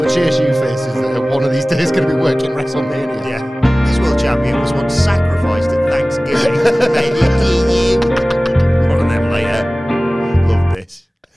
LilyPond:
<<
  \new Staff \with { instrumentName = "Soft synth lead" } { \time 4/4 \key bes \mixolydian \tempo 4 = 67 c''4 c''4 g'4. r8 | r8 d''4 ees''8 c''4 bes'4 | bes'4 c''4 d''4. r8 | }
  \new Staff \with { instrumentName = "Grand piano" } { \time 4/4 \key bes \mixolydian <c' ees' g' c''>8 <c' ees' g' c''>8 <c' ees' g' c''>4 <c' ees' g' bes'>4 <c' ees' g' c''>4 | <bes d' f' bes'>8 <bes d' f' bes'>8 <d bes f' aes'>4 <bes d' f' c''>4 <bes d' f' bes'>4 | <bes d' f' c''>8 <bes d' f' c''>8 <bes d' f' bes'>4 <bes d' f' bes'>4 <bes d' f' g'>4 | }
  \new Staff \with { instrumentName = "Grand piano" } { \clef bass \time 4/4 \key bes \mixolydian c4. r2 r8 | c4. r2 r8 | c4. r2 r8 | }
  \new Staff \with { instrumentName = "Clean electric guitar" } { \time 4/4 \key bes \mixolydian r1 | <c f bes d' f'>4 <f bes d' f'>8 <bes f'>4 <bes d' f'>8 <f bes d' f'>4 | <c f bes d' f'>4 <f bes d' f'>8 <bes d' f'>4 <bes d' f'>8 <f bes d' f'>4 | }
  \new Staff \with { instrumentName = "Tonewheel organ" } { \time 4/4 \key bes \mixolydian g'1 | f'1 | g'1 | }
  \new Staff \with { instrumentName = "Tonewheel organ" } { \time 4/4 \key bes \mixolydian << { <c' ees'>1 | <d bes>1~ | <d bes>1 | } \\ { c1~ | c1~ | c1 | } >> }
  \new Staff \with { instrumentName = "Fingered electric bass" } { \clef bass \time 4/4 \key bes \mixolydian r1 | c,4. f,,2~ f,,8 | c,4. f,,2 f,,8 | }
>>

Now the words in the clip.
The Chase U faces that are one of these days going to be working WrestleMania. Yeah. His world champion was once sacrificed at Thanksgiving by the GM. More on them later. Love this.